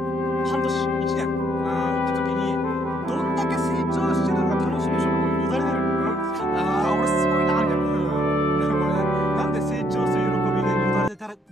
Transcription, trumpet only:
Already playing: C5
1.39 B4
2.65 C5
2.85 B4
3.06 A4
3.89 G4
4.30 A4
4.52 B4
4.72 A4
5.54 G4
6.17 G4
6.39 A4
6.83 E5
7.67 D5
8.09 D5
8.73 C5
8.93 B4
9.79 A4
10.63 C5

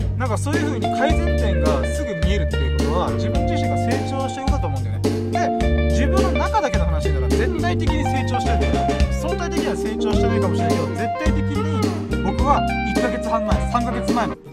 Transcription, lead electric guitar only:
0.84 F5
1.12 D5
1.27 D5
1.55 C5
1.83 D5
2.53 A#4
5.35 F5
5.63 D5
5.78 D5
6.07 C5
6.35 D5
7.05 G4
7.89 A#5
8.05 G5
8.19 A#5
8.34 G5
8.46 F5
8.63 D5
8.75 F5
8.91 D5
9.04 C#5
9.19 C5
9.32 G4
12.13 A#4
12.28 C5
12.57 F5
12.70 G5
12.97 D#5

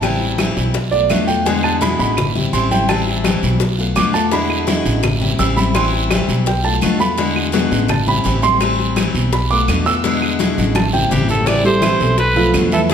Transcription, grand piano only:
0.03 G5
0.91 D5
1.10 E5
1.27 G5
1.46 G#5
1.64 A5
1.81 B5
1.99 B5
2.53 C6
2.71 G5
2.89 A5
3.96 D6
4.14 A5
4.32 B5
5.39 E6
5.57 B5
5.75 C6
6.47 G5
6.65 A5
7.00 B5
7.90 A5
8.08 B5
8.43 C6
9.33 B5
9.51 D6
9.86 E6
10.76 A5
10.93 G5
11.64 G3 G4 A4
11.82 E3 E4 E5
12.01 A4
12.36 F3 F4 A4
12.72 E3 E4 E5
12.90 E3

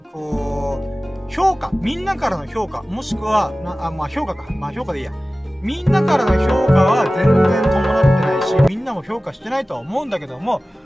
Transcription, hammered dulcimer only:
0.29 A3 C#4 F#4 A4
3.09 G#3 C#4 E4 G#4
6.09 F#3 A3 C#4 F#4
6.49 F#3 A3 C#4 F#4
6.87 F#3 A3 C#4 F#4
7.05 F#3 A3 C#4 F#4
7.46 F#3 A3 C#4 F#4
7.87 F#3 A3 C#4 F#4
8.25 F#3 A3 C#4 F#4
8.44 F#3 A3 C#4 F#4

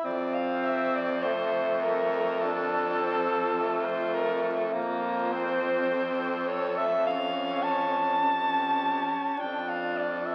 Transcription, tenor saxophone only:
0.04 C4
1.24 A3
2.43 D4
3.00 C4
3.59 A3
4.73 A#3
5.32 C4
7.04 C#4
8.21 C#4
9.37 D4

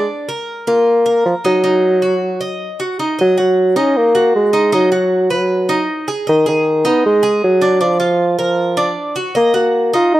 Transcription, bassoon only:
0.68 A#3
1.26 F3
1.45 F#3
3.21 F#3
3.39 F#3
3.77 C#4
3.97 A#3
4.36 G#3
4.74 F#3
5.31 F#3
6.29 D#3
6.48 D#3
6.86 B3
7.06 G#3
7.44 F#3
7.82 F3
8.39 F3
9.37 A#3
9.56 A#3
9.95 F4
10.14 D#4

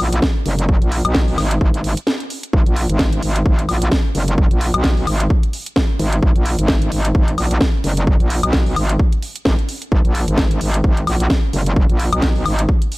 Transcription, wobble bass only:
0.00 A#1
0.46 F#1
0.82 A#1
1.05 B1
1.38 G#1
1.61 G#1
2.53 G#1
2.66 A#1
2.90 G#1
3.23 G#1
3.46 G#1
3.69 A#1
4.15 F#1
4.51 A#1
4.74 B1
5.07 G#1
5.99 G#1
6.23 G#1
6.36 A#1
6.59 G#1
6.92 G#1
7.15 G#1
7.38 A#1
7.84 F#1
8.20 A#1
8.43 B1
8.76 G#1
9.46 G#1
9.92 G#1
10.05 A#1
10.28 G#1
10.61 G#1
10.84 G#1
11.07 A#1
11.53 F#1
11.90 A#1
12.13 B1
12.46 G#1

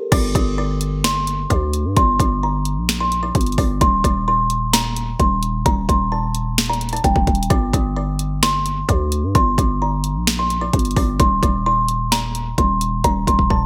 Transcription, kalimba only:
0.12 D6
0.35 D#6
0.58 D6
1.04 C6
1.50 D6
1.97 C6
2.19 D6
2.43 A#5
3.00 C6
3.23 D6
3.58 D6
3.81 C6
4.04 D6
4.28 C6
4.73 A#5
5.20 C6
5.66 A#5
5.89 C6
6.12 A5
6.69 A#5
6.93 A5
7.04 G5
7.50 D6
7.73 D#6
7.96 D6
8.43 C6
8.89 D6
9.35 C6
9.58 D6
9.82 A#5
10.39 C6
10.61 D6
10.97 D6
11.20 C6
11.43 D6
11.66 C6
12.12 A#5
12.58 C6
13.04 A#5
13.28 C6
13.51 A5

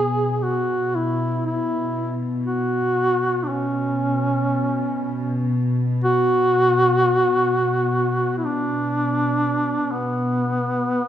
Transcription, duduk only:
Already playing: G#4
0.39 G#4
0.43 F#4
0.95 E4
1.46 E4
2.46 F#4
3.44 D4
3.49 C#4
6.04 F#4
8.38 E4
8.45 D4
9.92 B3

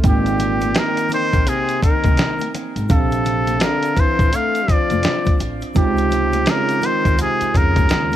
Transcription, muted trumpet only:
0.08 G4
0.79 A#4
1.14 C5
1.49 G#4
1.83 A#4
2.92 A4
3.63 A#4
4.00 C5
4.36 F5
4.72 D5
5.77 G4
6.50 A#4
6.86 C5
7.21 G#4
7.57 A#4

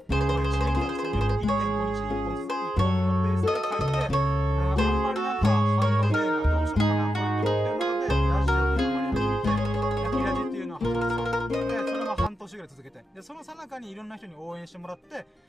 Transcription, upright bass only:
0.09 C#2
1.13 G#1
1.42 G#1
2.77 F#2
3.79 C#2
4.09 C#2
5.41 G#2
6.44 D#2
6.76 G#2
8.08 C#2
9.12 G#1
9.43 G#1
10.82 A#1
12.18 F2

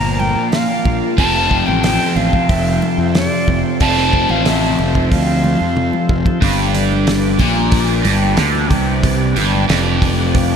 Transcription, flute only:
Already playing: A#5
0.19 G5
0.51 F5
1.18 A5
1.67 G5
2.16 F5
2.49 E5
3.16 D5
3.81 A5
4.31 F5
4.48 E5
5.13 F5

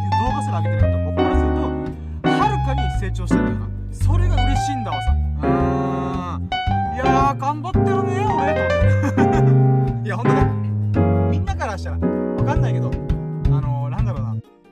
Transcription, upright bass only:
Already playing: G2
0.26 G#2
0.79 F2
1.33 D2
1.86 D#2
2.23 muted upright bass stroke
2.40 C2
2.94 A1
3.47 G1
4.01 F#1
4.53 A1
5.07 D2
5.60 D#2
6.13 F2
6.50 muted upright bass stroke
6.66 G2
6.85 D#2
7.03 C#2
7.20 A#2
7.74 G#2
8.27 F2
8.81 G2
9.34 C3
9.87 A#2
10.41 G#2
10.94 F#2
11.47 E2
12.38 A#2
12.56 B2
12.92 D3
13.09 D#3
13.45 C#3
13.63 B2
13.98 A#2
14.16 A2

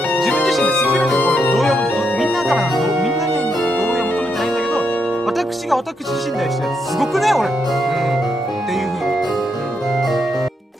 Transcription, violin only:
0.04 A#5
0.31 C6
0.57 D#6
0.84 C#6
1.09 C6
1.37 A#5
1.63 G#5
1.90 A#5
2.71 A#4
3.27 F#5
3.55 F5
4.11 D#5
4.39 C#5
6.88 C5
7.68 A#4
8.48 G#4
9.27 C5
10.07 G4

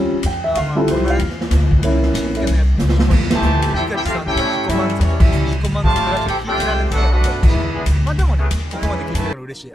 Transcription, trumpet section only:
3.34 G4 C5 E5 A5
3.76 E4 A4 C5 G5
3.96 E4 A4 C5 G5
4.07 C4 G4 A4 F5
4.26 E4 A4 C#5 G5
4.69 C#4 G4 A4 E5
5.00 A3 E4 G4 C#5
5.20 C#4 G4 A4 E5
5.85 F4 C5 D5 A5
6.28 E4 A4 C5 G5
6.48 F4 C5 D5 G5
6.92 D4 A4 B4 F#5
7.12 D4 A4 B4 F#5
7.46 D4 G#4 B4 E5
8.72 E4 B4 C#5 G#5
9.15 E4 B4 C#5 A5

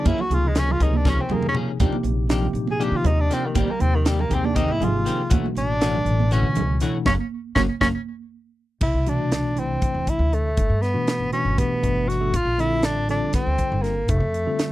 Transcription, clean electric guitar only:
0.05 F3 A#3 C#4 G#4
0.56 F3 A#3 C#4 G#4
0.80 A#3 C#4 G#4
1.05 F3 A#3 C#4 G#4
1.56 F3 A#3 C#4 G#4
1.80 F3 A#3 D4 G4
2.31 F3 A#3 D4 G4
2.80 F3 A#3 D4 G4
3.30 F3 A#3 D4 G4
3.55 D#3 A#3 C4 G4
4.05 D#3 A#3 C4 G4
4.31 A#3 C4 G4
4.55 D#3 A#3 C4 G4
5.05 D#3 A#3 C4 G4
5.30 E3 A3 C#4 F#4
5.80 E3 A3 C#4 F#4
6.31 E3 A3 C#4 F#4
6.81 E3 A3 C#4 F#4
7.07 F#3 A#3 C#4
7.57 F#3 A#3 C#4
7.81 F#3 A#3 C#4

